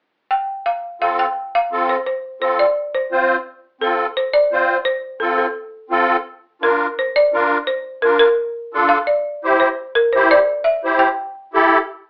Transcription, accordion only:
0, 0, Header, 1, 2, 480
1, 0, Start_track
1, 0, Key_signature, -1, "major"
1, 0, Tempo, 351083
1, 904, Time_signature, 4, 2, 24, 8
1, 16531, End_track
2, 0, Start_track
2, 0, Title_t, "Accordion"
2, 0, Program_c, 0, 21
2, 1384, Note_on_c, 0, 60, 61
2, 1384, Note_on_c, 0, 65, 55
2, 1388, Note_on_c, 0, 69, 67
2, 1720, Note_off_c, 0, 60, 0
2, 1721, Note_off_c, 0, 65, 0
2, 1722, Note_off_c, 0, 69, 0
2, 2347, Note_on_c, 0, 65, 59
2, 2348, Note_on_c, 0, 60, 67
2, 2357, Note_on_c, 0, 69, 74
2, 2682, Note_off_c, 0, 65, 0
2, 2683, Note_off_c, 0, 60, 0
2, 2687, Note_off_c, 0, 69, 0
2, 3292, Note_on_c, 0, 60, 62
2, 3302, Note_on_c, 0, 69, 69
2, 3309, Note_on_c, 0, 65, 57
2, 3635, Note_off_c, 0, 60, 0
2, 3640, Note_off_c, 0, 69, 0
2, 3644, Note_off_c, 0, 65, 0
2, 4259, Note_on_c, 0, 60, 68
2, 4260, Note_on_c, 0, 65, 62
2, 4264, Note_on_c, 0, 72, 76
2, 4598, Note_off_c, 0, 60, 0
2, 4599, Note_off_c, 0, 65, 0
2, 4601, Note_off_c, 0, 72, 0
2, 5209, Note_on_c, 0, 60, 60
2, 5224, Note_on_c, 0, 69, 69
2, 5226, Note_on_c, 0, 65, 57
2, 5553, Note_off_c, 0, 60, 0
2, 5561, Note_off_c, 0, 69, 0
2, 5562, Note_off_c, 0, 65, 0
2, 6179, Note_on_c, 0, 60, 63
2, 6185, Note_on_c, 0, 72, 74
2, 6186, Note_on_c, 0, 65, 64
2, 6518, Note_off_c, 0, 60, 0
2, 6521, Note_off_c, 0, 65, 0
2, 6521, Note_off_c, 0, 72, 0
2, 7123, Note_on_c, 0, 60, 62
2, 7129, Note_on_c, 0, 65, 58
2, 7131, Note_on_c, 0, 69, 70
2, 7470, Note_off_c, 0, 60, 0
2, 7473, Note_off_c, 0, 65, 0
2, 7474, Note_off_c, 0, 69, 0
2, 8067, Note_on_c, 0, 60, 78
2, 8075, Note_on_c, 0, 65, 73
2, 8088, Note_on_c, 0, 69, 90
2, 8422, Note_off_c, 0, 60, 0
2, 8425, Note_off_c, 0, 65, 0
2, 8432, Note_off_c, 0, 69, 0
2, 9043, Note_on_c, 0, 65, 59
2, 9051, Note_on_c, 0, 62, 67
2, 9059, Note_on_c, 0, 70, 68
2, 9389, Note_off_c, 0, 65, 0
2, 9393, Note_off_c, 0, 62, 0
2, 9397, Note_off_c, 0, 70, 0
2, 10030, Note_on_c, 0, 62, 66
2, 10030, Note_on_c, 0, 65, 64
2, 10033, Note_on_c, 0, 70, 74
2, 10362, Note_off_c, 0, 62, 0
2, 10362, Note_off_c, 0, 65, 0
2, 10364, Note_off_c, 0, 70, 0
2, 10983, Note_on_c, 0, 62, 65
2, 10991, Note_on_c, 0, 65, 55
2, 10994, Note_on_c, 0, 70, 67
2, 11318, Note_off_c, 0, 62, 0
2, 11322, Note_off_c, 0, 65, 0
2, 11324, Note_off_c, 0, 70, 0
2, 11948, Note_on_c, 0, 62, 79
2, 11948, Note_on_c, 0, 65, 75
2, 11949, Note_on_c, 0, 69, 87
2, 12280, Note_off_c, 0, 62, 0
2, 12281, Note_off_c, 0, 65, 0
2, 12281, Note_off_c, 0, 69, 0
2, 12908, Note_on_c, 0, 72, 70
2, 12909, Note_on_c, 0, 64, 62
2, 12912, Note_on_c, 0, 67, 56
2, 13240, Note_off_c, 0, 72, 0
2, 13241, Note_off_c, 0, 64, 0
2, 13242, Note_off_c, 0, 67, 0
2, 13874, Note_on_c, 0, 64, 70
2, 13878, Note_on_c, 0, 67, 62
2, 13885, Note_on_c, 0, 72, 73
2, 14203, Note_off_c, 0, 64, 0
2, 14205, Note_off_c, 0, 67, 0
2, 14208, Note_off_c, 0, 72, 0
2, 14820, Note_on_c, 0, 64, 67
2, 14827, Note_on_c, 0, 67, 56
2, 14827, Note_on_c, 0, 72, 68
2, 15156, Note_off_c, 0, 64, 0
2, 15159, Note_off_c, 0, 67, 0
2, 15159, Note_off_c, 0, 72, 0
2, 15770, Note_on_c, 0, 64, 79
2, 15775, Note_on_c, 0, 67, 80
2, 15783, Note_on_c, 0, 69, 92
2, 16110, Note_off_c, 0, 64, 0
2, 16113, Note_off_c, 0, 67, 0
2, 16116, Note_off_c, 0, 69, 0
2, 16531, End_track
0, 0, End_of_file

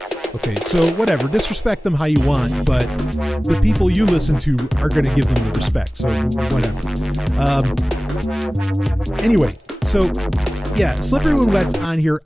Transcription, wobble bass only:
0, 0, Header, 1, 2, 480
1, 0, Start_track
1, 0, Key_signature, -2, "minor"
1, 0, Tempo, 638298
1, 1628, Time_signature, 4, 2, 24, 8
1, 8913, End_track
2, 0, Start_track
2, 0, Title_t, "Wobble bass"
2, 0, Program_c, 0, 39
2, 85, Note_on_c, 0, 38, 100
2, 409, Note_off_c, 0, 38, 0
2, 426, Note_on_c, 0, 31, 98
2, 787, Note_off_c, 0, 31, 0
2, 808, Note_on_c, 0, 34, 97
2, 1026, Note_off_c, 0, 34, 0
2, 1048, Note_on_c, 0, 29, 102
2, 1147, Note_off_c, 0, 29, 0
2, 1624, Note_on_c, 0, 31, 100
2, 1986, Note_off_c, 0, 31, 0
2, 2007, Note_on_c, 0, 31, 97
2, 2091, Note_off_c, 0, 31, 0
2, 2109, Note_on_c, 0, 31, 98
2, 2333, Note_off_c, 0, 31, 0
2, 2348, Note_on_c, 0, 38, 97
2, 2572, Note_off_c, 0, 38, 0
2, 2587, Note_on_c, 0, 43, 98
2, 2947, Note_off_c, 0, 43, 0
2, 2968, Note_on_c, 0, 29, 96
2, 3291, Note_off_c, 0, 29, 0
2, 3544, Note_on_c, 0, 31, 98
2, 3906, Note_off_c, 0, 31, 0
2, 3926, Note_on_c, 0, 31, 96
2, 4010, Note_off_c, 0, 31, 0
2, 4027, Note_on_c, 0, 31, 98
2, 4252, Note_off_c, 0, 31, 0
2, 4506, Note_on_c, 0, 38, 96
2, 4867, Note_off_c, 0, 38, 0
2, 4890, Note_on_c, 0, 29, 100
2, 5108, Note_off_c, 0, 29, 0
2, 5130, Note_on_c, 0, 31, 97
2, 5452, Note_off_c, 0, 31, 0
2, 5465, Note_on_c, 0, 31, 103
2, 5826, Note_off_c, 0, 31, 0
2, 5847, Note_on_c, 0, 31, 99
2, 5930, Note_off_c, 0, 31, 0
2, 5943, Note_on_c, 0, 31, 94
2, 6170, Note_off_c, 0, 31, 0
2, 6184, Note_on_c, 0, 38, 99
2, 6410, Note_off_c, 0, 38, 0
2, 6425, Note_on_c, 0, 43, 105
2, 6786, Note_off_c, 0, 43, 0
2, 6809, Note_on_c, 0, 29, 97
2, 7132, Note_off_c, 0, 29, 0
2, 7384, Note_on_c, 0, 31, 100
2, 7746, Note_off_c, 0, 31, 0
2, 7767, Note_on_c, 0, 31, 98
2, 7851, Note_off_c, 0, 31, 0
2, 7869, Note_on_c, 0, 31, 100
2, 8093, Note_off_c, 0, 31, 0
2, 8105, Note_on_c, 0, 31, 100
2, 8811, Note_off_c, 0, 31, 0
2, 8826, Note_on_c, 0, 43, 101
2, 8913, Note_off_c, 0, 43, 0
2, 8913, End_track
0, 0, End_of_file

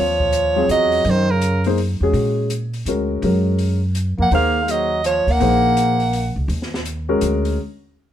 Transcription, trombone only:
0, 0, Header, 1, 2, 480
1, 0, Start_track
1, 0, Tempo, 362757
1, 1395, Time_signature, 3, 2, 24, 8
1, 10750, End_track
2, 0, Start_track
2, 0, Title_t, "Trombone"
2, 0, Program_c, 0, 57
2, 0, Note_on_c, 0, 53, 74
2, 903, Note_off_c, 0, 53, 0
2, 911, Note_on_c, 0, 54, 79
2, 1406, Note_on_c, 0, 51, 71
2, 1426, Note_off_c, 0, 54, 0
2, 1733, Note_on_c, 0, 49, 58
2, 1752, Note_off_c, 0, 51, 0
2, 2195, Note_off_c, 0, 49, 0
2, 5541, Note_on_c, 0, 58, 70
2, 5698, Note_off_c, 0, 58, 0
2, 5722, Note_on_c, 0, 58, 76
2, 6198, Note_on_c, 0, 54, 70
2, 6218, Note_off_c, 0, 58, 0
2, 6672, Note_off_c, 0, 54, 0
2, 6680, Note_on_c, 0, 53, 69
2, 6996, Note_on_c, 0, 58, 76
2, 7016, Note_off_c, 0, 53, 0
2, 8426, Note_off_c, 0, 58, 0
2, 10750, End_track
0, 0, End_of_file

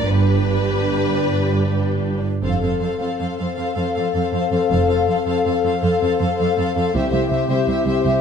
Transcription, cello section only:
0, 0, Header, 1, 2, 480
1, 0, Start_track
1, 0, Tempo, 391134
1, 112, Time_signature, 12, 3, 24, 8
1, 3470, Tempo, 374532
1, 10359, End_track
2, 0, Start_track
2, 0, Title_t, "Cello section"
2, 0, Program_c, 0, 48
2, 93, Note_on_c, 0, 43, 49
2, 2706, Note_off_c, 0, 43, 0
2, 2993, Note_on_c, 0, 41, 39
2, 3089, Note_off_c, 0, 41, 0
2, 3224, Note_on_c, 0, 41, 34
2, 3319, Note_off_c, 0, 41, 0
2, 3461, Note_on_c, 0, 41, 35
2, 3559, Note_off_c, 0, 41, 0
2, 3699, Note_on_c, 0, 41, 37
2, 3799, Note_off_c, 0, 41, 0
2, 3939, Note_on_c, 0, 41, 34
2, 4039, Note_off_c, 0, 41, 0
2, 4192, Note_on_c, 0, 41, 37
2, 4290, Note_off_c, 0, 41, 0
2, 4433, Note_on_c, 0, 41, 37
2, 4531, Note_off_c, 0, 41, 0
2, 4666, Note_on_c, 0, 41, 40
2, 4765, Note_off_c, 0, 41, 0
2, 4928, Note_on_c, 0, 41, 36
2, 5023, Note_off_c, 0, 41, 0
2, 5157, Note_on_c, 0, 41, 36
2, 5254, Note_off_c, 0, 41, 0
2, 5385, Note_on_c, 0, 41, 38
2, 5486, Note_off_c, 0, 41, 0
2, 5632, Note_on_c, 0, 41, 36
2, 5731, Note_off_c, 0, 41, 0
2, 5860, Note_on_c, 0, 41, 46
2, 5962, Note_off_c, 0, 41, 0
2, 6101, Note_on_c, 0, 41, 38
2, 6203, Note_off_c, 0, 41, 0
2, 6346, Note_on_c, 0, 41, 38
2, 6447, Note_off_c, 0, 41, 0
2, 6589, Note_on_c, 0, 41, 41
2, 6689, Note_off_c, 0, 41, 0
2, 6833, Note_on_c, 0, 41, 44
2, 6933, Note_off_c, 0, 41, 0
2, 7069, Note_on_c, 0, 41, 47
2, 7169, Note_off_c, 0, 41, 0
2, 7307, Note_on_c, 0, 41, 51
2, 7407, Note_off_c, 0, 41, 0
2, 7557, Note_on_c, 0, 41, 46
2, 7654, Note_off_c, 0, 41, 0
2, 7795, Note_on_c, 0, 41, 51
2, 7892, Note_off_c, 0, 41, 0
2, 8041, Note_on_c, 0, 41, 50
2, 8137, Note_off_c, 0, 41, 0
2, 8269, Note_on_c, 0, 41, 49
2, 8368, Note_off_c, 0, 41, 0
2, 8509, Note_on_c, 0, 41, 52
2, 8607, Note_off_c, 0, 41, 0
2, 8749, Note_on_c, 0, 36, 60
2, 8846, Note_off_c, 0, 36, 0
2, 8978, Note_on_c, 0, 36, 52
2, 9077, Note_off_c, 0, 36, 0
2, 9202, Note_on_c, 0, 36, 53
2, 9304, Note_off_c, 0, 36, 0
2, 9445, Note_on_c, 0, 36, 57
2, 9546, Note_off_c, 0, 36, 0
2, 9686, Note_on_c, 0, 36, 52
2, 9787, Note_off_c, 0, 36, 0
2, 9917, Note_on_c, 0, 36, 57
2, 10019, Note_off_c, 0, 36, 0
2, 10158, Note_on_c, 0, 36, 60
2, 10261, Note_off_c, 0, 36, 0
2, 10359, End_track
0, 0, End_of_file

